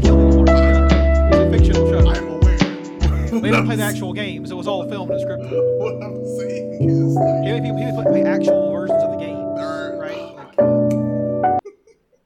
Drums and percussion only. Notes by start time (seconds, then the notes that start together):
0.04 closed hi-hat, shaker
0.31 shaker
0.47 closed hi-hat, shaker
0.74 shaker
0.89 finger snap, snare, closed hi-hat, shaker
1.15 shaker
1.33 snare, closed hi-hat
1.58 kick, shaker
1.73 closed hi-hat, shaker
2.00 kick, shaker
2.15 closed hi-hat, shaker
2.42 kick, shaker
2.58 snare, closed hi-hat, shaker
2.62 finger snap
2.84 shaker
3.00 closed hi-hat, shaker
3.27 shaker